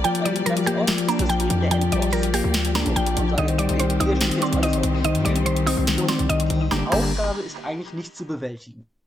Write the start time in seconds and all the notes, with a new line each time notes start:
Already playing: A#3 D5
0.04 F3 G4 G5, closed hi-hat
0.15 closed hi-hat
0.25 G3 D5, closed hi-hat
0.36 closed hi-hat
0.46 F3 A#4, closed hi-hat
0.57 closed hi-hat
0.66 A#3 G4, closed hi-hat
0.87 F3, snare, closed hi-hat
0.98 closed hi-hat
1.08 A#3 D4, closed hi-hat
1.19 A#1, closed hi-hat
1.29 F3 G5, closed hi-hat
1.40 closed hi-hat
1.50 F2, closed hi-hat
1.71 F3 G5, closed hi-hat
1.81 closed hi-hat
1.92 A#1 G3 D5, closed hi-hat
2.02 closed hi-hat
2.13 F3 A#4, closed hi-hat
2.23 closed hi-hat
2.33 A#3 G4, open hi-hat
2.44 D2
2.54 F3, snare, closed hi-hat
2.65 closed hi-hat
2.75 A#3 D4, snare, closed hi-hat
2.86 A#1, closed hi-hat
2.96 A#1 F3 G5, closed hi-hat
3.06 closed hi-hat
3.17 A#1, closed hi-hat
3.38 C2 D#3 C4 C5 D#5, closed hi-hat
3.48 closed hi-hat
3.58 G3 D5, closed hi-hat
3.69 C2, closed hi-hat
3.79 D#3 C5, closed hi-hat
3.90 closed hi-hat
4.00 C2 C4 D#4, closed hi-hat
4.21 A#1 D#3, snare, closed hi-hat
4.31 closed hi-hat
4.42 C4 D5, closed hi-hat
4.52 C2, closed hi-hat
4.63 D#3 D#5, closed hi-hat
4.73 A#1, closed hi-hat
4.83 C2, closed hi-hat
5.04 D#3 D#5, closed hi-hat
5.15 G2, closed hi-hat
5.25 C2 G3 D5, closed hi-hat
5.36 closed hi-hat
5.46 D#3 C5, closed hi-hat
5.57 closed hi-hat
5.66 C4 D#4, open hi-hat
5.77 C2
5.87 D#3, snare, closed hi-hat
5.98 closed hi-hat
6.08 C4 D5, snare, closed hi-hat
6.19 C2, closed hi-hat
6.29 C2 D#3 D#5, closed hi-hat
6.40 closed hi-hat
6.50 C2, closed hi-hat
6.71 G1 D3 G3 A#3 D4 G4 D5, snare
6.92 G1 D3 G3 A#3 D4 G4, crash